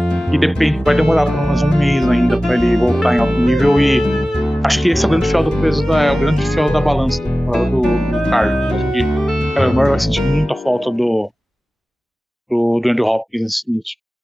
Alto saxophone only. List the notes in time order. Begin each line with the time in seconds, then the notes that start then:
Already playing: F4
0.86 A4
1.27 D4
1.72 F4
2.30 G4
2.43 F4
2.88 G4
3.02 A4
3.47 C5
3.59 A4
4.93 G4
5.09 F#4
5.21 A4
5.35 G4
5.79 A#4
6.38 G#4
7.54 E4
7.84 D4
8.12 D#4
8.71 F#4
9.17 G4
9.28 A4
10.17 A#4